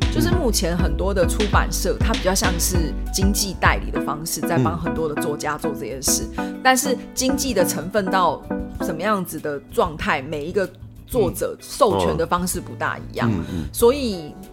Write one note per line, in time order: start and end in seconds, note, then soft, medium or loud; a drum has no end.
0.02 0.28 G1 medium
0.02 0.30 A3 medium
0.02 0.30 B3 medium
0.02 0.30 E4 medium
0.02 0.30 B4 medium
0.02 kick medium
0.02 snare loud
0.32 0.73 A1 loud
0.32 0.53 A3 loud
0.32 0.53 B3 medium
0.32 0.53 E4 medium
0.32 0.53 B4 loud
0.32 kick medium
0.79 1.17 B1 medium
0.79 0.98 A3 medium
0.79 0.98 B3 medium
0.79 0.98 E4 medium
0.79 0.98 B4 medium
0.79 kick medium
1.22 1.49 A1 medium
1.22 1.44 A3 medium
1.22 1.44 B3 medium
1.22 1.44 E4 medium
1.22 1.44 B4 medium
1.40 snare loud
1.53 1.94 G1 loud
1.53 1.96 G3 medium
1.53 1.96 B3 medium
1.53 1.96 D4 medium
1.53 1.97 B4 loud
1.53 kick loud
2.00 2.38 G1 medium
2.00 2.41 G3 medium
2.00 2.41 B3 medium
2.00 2.41 D4 medium
2.00 2.41 B4 medium
2.00 kick medium
2.14 snare loud
2.44 2.70 A1 medium
2.44 2.72 G3 medium
2.44 2.72 B3 medium
2.44 2.72 D4 medium
2.44 2.72 B4 medium
2.44 snare loud
2.74 3.15 G1 loud
2.74 2.96 G3 medium
2.74 2.96 B3 medium
2.74 2.96 D4 medium
2.74 2.96 B4 loud
2.74 kick medium
3.22 3.33 G1 medium
3.22 3.40 G3 medium
3.22 3.40 B3 medium
3.22 3.41 D4 medium
3.22 3.41 B4 medium
3.22 kick medium
3.65 3.92 G1 medium
3.65 kick medium
3.96 4.39 A3 medium
3.96 4.39 B3 medium
3.96 4.39 E4 medium
3.96 4.39 B4 loud
4.43 4.83 A3 medium
4.43 4.83 B3 medium
4.43 4.83 E4 medium
4.43 4.83 B4 medium
4.86 5.14 A3 medium
4.86 5.15 B3 medium
4.86 5.15 E4 medium
4.86 5.15 B4 medium
5.17 5.38 A3 medium
5.17 5.38 B3 medium
5.17 5.38 E4 medium
5.17 5.38 B4 loud
5.64 5.83 A3 medium
5.64 5.83 B3 medium
5.64 5.83 E4 medium
5.64 5.83 B4 medium
6.07 6.29 A3 medium
6.07 6.29 B3 medium
6.07 6.29 E4 medium
6.07 6.29 B4 medium
6.38 6.81 G3 medium
6.38 6.81 B3 medium
6.38 6.81 D4 medium
6.38 6.81 B4 loud
6.85 7.26 G3 medium
6.85 7.26 B3 medium
6.85 7.26 D4 medium
6.85 7.26 B4 medium
7.29 7.57 G3 medium
7.29 7.57 B3 medium
7.29 7.57 D4 medium
7.29 7.57 B4 medium
7.59 7.80 G3 medium
7.59 7.81 B3 medium
7.59 7.81 D4 medium
7.59 7.81 B4 loud
8.06 8.25 G3 medium
8.06 8.25 B3 medium
8.06 8.25 D4 medium
8.06 8.26 B4 medium
8.50 8.71 G3 medium
8.50 8.71 B3 medium
8.50 8.72 D4 medium
8.50 8.72 B4 medium
8.80 12.69 A3 medium
8.80 12.69 C4 medium
8.80 12.69 E4 medium
8.80 12.69 C5 medium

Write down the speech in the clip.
就是目前很多的出版社，它比较像是经济代理的方式，在帮很多的作家做这件事。嗯、但是经济的成分到什么样子的状态，每一个作者授权的方式不大一样，嗯嗯、所以。